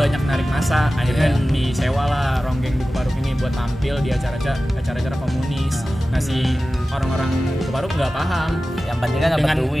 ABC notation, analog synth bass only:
X:1
M:4/4
L:1/16
Q:1/4=103
K:Fmix
V:1 name="Analog synth bass" clef=bass
F,,2 F,,2 F,,2 F,,2 F,,2 F,,2 F,,2 F,,2 | G,,,2 G,,,2 G,,,2 G,,,2 G,,,2 G,,,2 G,,,2 G,,,2 | E,,2 E,,2 E,,2 E,,2 E,,2 E,,2 E,,2 E,,2 | F,,2 F,,3 z F,,2 F,,2 F,,2 F,,2 F,,2 |]